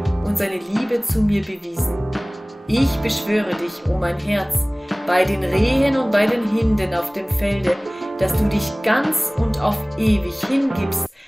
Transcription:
0.00 1.72 F3 medium
0.00 1.73 G#3 medium
0.00 1.75 C4 medium
0.00 1.77 D#4 medium
0.00 1.78 G4 medium
0.05 0.38 F2 medium
0.05 kick loud
0.05 closed hi-hat medium
0.05 shaker medium
0.25 shaker soft
0.40 shaker soft
0.75 snare loud
0.75 clap medium
0.75 closed hi-hat medium
0.75 shaker medium
0.94 shaker soft
1.09 1.42 D#2 medium
1.09 kick medium
1.09 shaker soft
1.43 closed hi-hat medium
1.43 shaker medium
1.63 shaker soft
1.77 2.75 F3 medium
1.77 2.82 G#3 medium
1.77 2.81 C4 medium
1.77 kick medium
1.77 shaker soft
1.81 2.83 D#4 medium
1.81 1.88 F#4 medium
1.89 2.87 G4 medium
1.99 2.12 C2 medium
2.13 snare loud
2.13 clap medium
2.13 closed hi-hat medium
2.13 shaker medium
2.33 shaker medium
2.49 shaker soft
2.68 2.82 C#2 medium
2.76 5.51 F3 medium
2.76 5.53 A3 medium
2.82 3.14 D2 medium
2.82 5.54 C4 medium
2.82 8.29 D4 medium
2.82 8.29 A4 medium
2.82 8.29 D5 medium
2.82 8.30 C6 medium
2.82 kick loud
2.82 closed hi-hat medium
2.82 shaker medium
2.86 5.56 D4 medium
2.86 5.57 E4 medium
3.02 shaker soft
3.16 shaker soft
3.52 snare medium
3.52 clap medium
3.52 closed hi-hat medium
3.52 shaker medium
3.70 shaker soft
3.85 4.85 D2 medium
3.85 kick medium
3.85 shaker soft
4.19 closed hi-hat medium
4.19 shaker medium
4.39 shaker soft
4.55 kick loud
4.55 shaker soft
4.89 snare loud
4.89 clap medium
4.89 closed hi-hat medium
4.89 shaker medium
5.09 shaker soft
5.24 5.56 C#2 medium
5.24 shaker soft
5.53 7.58 F3 medium
5.53 7.60 A3 medium
5.58 5.90 D2 medium
5.58 7.61 C4 medium
5.58 kick loud
5.58 closed hi-hat medium
5.58 shaker medium
5.62 7.63 D4 medium
5.62 7.64 E4 medium
5.77 shaker soft
5.92 shaker soft
6.12 shaker soft
6.27 snare loud
6.27 clap medium
6.27 closed hi-hat medium
6.27 shaker medium
6.46 shaker soft
6.61 6.94 D2 medium
6.61 kick medium
6.61 shaker soft
6.95 closed hi-hat medium
6.95 shaker medium
7.15 shaker soft
7.31 kick medium
7.31 shaker soft
7.50 7.64 C2 medium
7.50 shaker soft
7.64 snare loud
7.64 clap medium
7.64 closed hi-hat medium
7.64 shaker medium
7.85 7.99 F4 medium
7.85 7.99 A4 medium
7.85 shaker soft
8.00 8.19 D4 medium
8.00 8.18 F4 medium
8.00 shaker soft
8.20 8.34 C#2 medium
8.20 8.37 D4 medium
8.29 10.69 F3 medium
8.29 10.70 A3 medium
8.34 8.66 D2 loud
8.34 10.72 C4 medium
8.34 10.73 A4 medium
8.34 11.07 C5 medium
8.34 10.73 D5 medium
8.34 11.07 C6 medium
8.34 kick loud
8.34 closed hi-hat medium
8.34 shaker medium
8.38 10.73 D4 medium
8.38 10.75 E4 medium
8.54 shaker soft
8.68 shaker soft
9.04 snare loud
9.04 clap medium
9.04 closed hi-hat medium
9.04 shaker medium
9.22 shaker soft
9.38 10.37 D2 loud
9.38 kick medium
9.38 shaker medium
9.71 closed hi-hat medium
9.71 shaker medium
9.91 shaker soft
10.07 kick loud
10.07 shaker soft
10.41 snare loud
10.41 clap medium
10.41 closed hi-hat medium
10.41 shaker medium
10.61 shaker soft
10.70 11.07 F3 medium
10.70 10.82 G3 medium
10.76 11.07 F2 loud
10.76 11.07 G#3 medium
10.76 11.07 C4 medium
10.76 11.07 D#5 medium
10.76 shaker soft
10.80 11.07 G#3 medium
10.80 11.07 D#4 medium
10.80 11.07 G4 medium

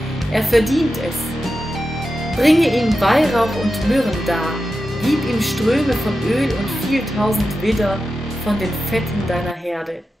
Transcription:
0.00 0.18 C1 loud
0.00 0.19 C2 medium
0.00 0.19 G2 loud
0.00 0.20 C3 loud
0.00 0.49 C4 medium
0.00 0.49 G4 medium
0.00 0.49 C5 medium
0.20 0.51 G1 medium
0.20 0.51 G2 medium
0.20 0.52 D3 medium
0.20 0.52 G3 loud
0.20 kick loud
0.20 closed hi-hat medium
0.51 2.29 D#1 medium
0.51 2.31 D#2 medium
0.51 2.32 A#2 loud
0.51 2.32 D#3 loud
0.51 2.32 D#4 medium
0.51 2.32 A#4 medium
0.51 2.32 F5 medium
0.51 kick loud
0.51 closed hi-hat loud
1.12 closed hi-hat medium
1.28 snare soft
1.43 1.74 A#5 medium
1.43 snare loud
1.43 closed hi-hat medium
1.73 2.03 G5 medium
1.73 closed hi-hat soft
2.02 2.33 F5 medium
2.02 snare soft
2.02 closed hi-hat medium
2.18 closed hi-hat soft
2.32 2.88 C1 medium
2.32 2.89 C2 medium
2.32 2.89 G2 medium
2.32 2.90 C3 loud
2.32 7.68 C4 medium
2.32 5.89 G4 medium
2.32 7.68 C5 medium
2.32 kick loud
2.32 closed hi-hat loud
2.36 2.64 G5 medium
2.65 2.93 F5 medium
2.90 3.21 D#1 loud
2.90 3.22 D#2 loud
2.90 3.22 A#2 loud
2.90 3.22 D#3 loud
2.90 3.23 D#5 medium
2.90 kick loud
2.90 closed hi-hat medium
3.08 snare soft
3.08 closed hi-hat soft
3.23 3.77 G1 medium
3.23 3.79 G2 loud
3.23 3.79 D3 loud
3.23 3.80 G3 loud
3.23 3.53 C5 medium
3.23 snare loud
3.23 closed hi-hat loud
3.53 3.82 D#5 medium
3.53 closed hi-hat soft
3.80 4.11 G#1 medium
3.80 4.11 G#2 medium
3.80 4.12 D#3 medium
3.80 4.12 G#3 loud
3.80 4.13 C5 medium
3.80 kick loud
3.80 closed hi-hat medium
4.12 4.67 A#1 loud
4.12 4.69 A#2 medium
4.12 4.69 F3 loud
4.12 4.69 A#3 loud
4.12 6.78 G4 medium
4.12 kick loud
4.12 closed hi-hat loud
4.43 closed hi-hat soft
4.71 5.00 C1 medium
4.71 4.96 C2 medium
4.71 4.96 G2 medium
4.71 closed hi-hat medium
4.88 snare soft
4.88 closed hi-hat soft
5.02 5.88 C1 medium
5.02 5.91 C2 loud
5.02 5.92 G2 medium
5.02 5.92 C3 loud
5.02 snare loud
5.02 closed hi-hat loud
5.33 closed hi-hat soft
5.62 snare soft
5.62 closed hi-hat medium
5.77 closed hi-hat medium
5.91 6.47 D#1 loud
5.91 6.49 D#2 medium
5.91 6.49 A#2 loud
5.91 6.49 D#3 loud
5.91 7.70 F4 medium
5.91 kick loud
5.91 closed hi-hat loud
6.22 closed hi-hat soft
6.50 7.36 C1 medium
6.50 7.39 C2 medium
6.50 7.39 G2 medium
6.50 7.39 C3 loud
6.50 kick loud
6.50 closed hi-hat medium
6.68 snare soft
6.82 snare loud
6.82 closed hi-hat loud
7.40 7.70 G1 medium
7.40 7.71 G2 medium
7.40 7.71 D3 loud
7.40 7.71 G3 loud
7.40 kick loud
7.40 closed hi-hat medium
7.71 9.47 D#1 loud
7.71 9.50 D#2 medium
7.71 9.51 A#2 loud
7.71 9.51 D#3 loud
7.71 9.50 D#4 medium
7.71 9.50 A#4 medium
7.71 9.50 F5 medium
7.71 kick loud
7.71 closed hi-hat loud
8.30 closed hi-hat medium
8.63 snare medium
8.91 high tom medium
9.20 mid tom medium
9.36 floor tom medium

